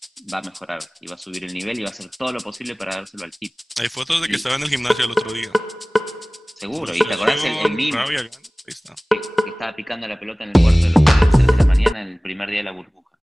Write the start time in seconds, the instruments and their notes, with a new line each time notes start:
0.02 shaker
0.17 shaker
0.29 shaker
0.44 shaker
0.55 shaker
0.81 shaker
0.96 shaker
1.07 shaker
1.22 shaker
1.34 shaker
1.49 shaker
1.60 shaker
1.75 shaker
1.86 shaker
2.01 shaker
2.13 shaker
2.27 shaker
2.39 shaker
2.54 shaker
2.66 shaker
2.80 shaker
2.91 shaker
3.06 shaker
3.18 shaker
3.32 shaker
3.44 shaker
3.59 shaker
3.71 shaker
3.85 shaker
3.97 shaker
4.11 shaker
4.23 shaker
4.38 shaker
4.50 shaker
4.65 shaker
4.76 shaker
4.90 cross-stick, shaker
5.02 shaker
5.17 cross-stick, shaker
5.29 shaker
5.43 shaker
5.55 cross-stick, shaker
5.70 shaker
5.81 shaker
5.96 cross-stick, shaker
6.07 shaker
6.22 shaker
6.34 shaker
6.48 shaker
6.60 shaker
6.75 shaker
6.87 shaker
7.01 cross-stick, shaker
7.12 shaker
7.27 cross-stick, shaker
7.39 shaker
7.54 shaker
7.65 cross-stick, shaker
7.80 shaker
7.92 shaker
8.06 shaker
8.18 shaker
8.32 shaker
8.44 shaker
8.59 shaker
8.71 shaker
8.86 shaker
8.97 shaker
9.11 cross-stick
9.23 shaker
9.38 cross-stick, shaker
10.55 log drum bass E2, kick, crash, shaker
10.69 shaker
10.81 shaker
10.96 log drum bass D2, shaker
11.07 kick, clap, shaker
11.22 kick, cross-stick, shaker
11.33 log drum bass B1, shaker
11.48 cross-stick, shaker
11.60 kick, shaker
11.74 shaker
11.86 cross-stick, shaker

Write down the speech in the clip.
va a mejorar y va a subir el nivel y va a hacer todo lo posible para dárselo al Heat. Hay fotos de que y- estaba en el gimnasio el otro día. Seguro. ¿Y te acordás el, el meme está. que, que estaba picando la pelota en el cuarto del hotel a las 3 de la mañana el primer día de la burbuja?